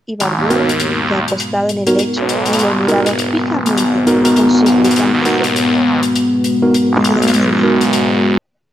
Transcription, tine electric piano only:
0.50 B3 D#4 F#4 A#4
1.87 B3 D#4 F#4 A#4
2.88 B3 D#4 F#4 A#4
4.07 B3 D#4 F#4 A#4
4.25 B3 D#4 F#4 A#4
4.54 B3 D#4 F#4 A#4
5.25 B3 D#4 F#4 A#4
6.62 B3 D#4 F#4 A#4
7.63 B3 D#4 F#4 A#4

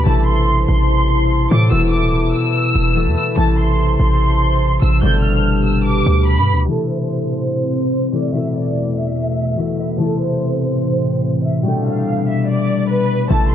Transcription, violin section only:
0.07 A5
0.27 C6
0.69 C6
1.51 D6
1.72 E6
1.93 D6
2.34 E6
3.17 E6
3.38 A5
3.58 C6
4.00 C6
4.82 E6
5.03 G6
5.24 F6
5.65 E6
5.86 D6
6.27 B5
6.69 A4
6.89 C5
7.31 C5
8.13 D5
8.34 E5
8.55 D5
8.96 E5
9.79 E5
10.00 A4
10.20 C5
10.62 C5
11.44 E5
11.65 G5
11.86 F5
12.27 E5
12.48 D5
12.89 B4
13.31 A5
13.51 C6

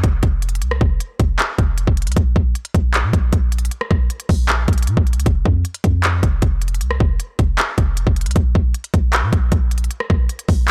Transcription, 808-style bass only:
0.04 F1
0.23 F1
0.62 C2
0.81 F1
1.20 F1
1.58 F1
1.87 F1
2.07 C2
2.17 A#1
2.36 A#1
2.74 A#1
3.04 A#2
3.13 A#1
3.33 A#1
3.91 A#1
4.29 A#1
4.68 A#1
4.87 A#2
4.97 A#1
5.16 C#2
5.26 F1
5.45 F2
5.84 F2
6.23 F1
6.42 F1
6.81 C2
7.00 F1
7.39 F1
7.78 F1
8.07 F1
8.26 C2
8.36 A#1
8.55 A#1
8.94 A#1
9.23 A#2
9.33 A#1
9.52 A#1
10.10 A#1
10.49 A#1

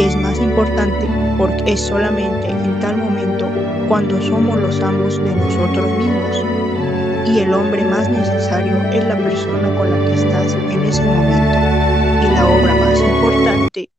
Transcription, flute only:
Already playing: F#5
0.36 D5
1.08 D5
1.78 D5
2.49 A#4
3.56 G4
3.92 G4
5.36 F#5
6.07 D5
6.76 C#5
7.45 C#5
8.15 D5
9.19 G4
9.53 G4
10.93 D5
12.31 D5
13.00 E5

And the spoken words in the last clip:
es más importante porque es solamente en tal momento cuando somos los amos de nosotros mismos. Y el hombre más necesario es la persona con la que estás en ese momento. Y la obra más importante